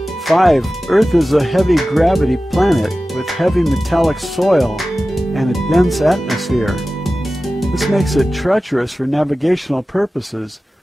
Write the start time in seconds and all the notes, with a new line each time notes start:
0.08 E2 B4, closed hi-hat
0.26 clap, closed hi-hat
0.45 E1 C5
0.64 E1 B4, closed hi-hat
0.74 closed hi-hat
0.83 B4, closed hi-hat
1.02 B1 B4, closed hi-hat
1.21 F#4, closed hi-hat, open hi-hat
1.31 closed hi-hat
1.40 G4, closed hi-hat
1.58 B1 B4, closed hi-hat
1.77 A4, clap, closed hi-hat
1.96 B1, closed hi-hat
2.07 G4
2.15 B1, closed hi-hat
2.53 B1 B4, closed hi-hat
2.72 F#2, closed hi-hat, open hi-hat
2.78 closed hi-hat
2.83 A4, closed hi-hat
2.90 G4, closed hi-hat
3.09 B4, closed hi-hat
3.28 clap, closed hi-hat
3.47 B1 C5
3.66 B1 B4, closed hi-hat
3.71 closed hi-hat
3.76 B1, closed hi-hat
3.81 closed hi-hat
3.85 B4, closed hi-hat
4.04 E1 D3 G3 B3 E4 B4, closed hi-hat
4.23 F#4, closed hi-hat, open hi-hat
4.33 closed hi-hat
4.42 G4, closed hi-hat
4.60 E1 B4, closed hi-hat
4.79 A4, clap, closed hi-hat
4.98 E1, closed hi-hat
5.08 G4
5.17 E1, closed hi-hat
5.54 E1 B4, closed hi-hat
5.74 B1, closed hi-hat
5.84 A4
5.93 G4, closed hi-hat
6.11 E2 B4, closed hi-hat
6.30 clap, closed hi-hat
6.49 E1 C5
6.68 E1 B4, closed hi-hat
6.78 closed hi-hat
6.87 B4, closed hi-hat
7.06 B1 B4 F#5, closed hi-hat
7.25 F#4, closed hi-hat, open hi-hat
7.35 closed hi-hat
7.44 G4, closed hi-hat
7.62 B1 B4, closed hi-hat
7.81 A4, clap, closed hi-hat
8.00 B1, closed hi-hat
8.11 G4
8.19 B1, closed hi-hat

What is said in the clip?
5. Earth is a heavy gravity planet with heavy metallic soil and a dense atmosphere. This makes it treacherous for navigational purposes.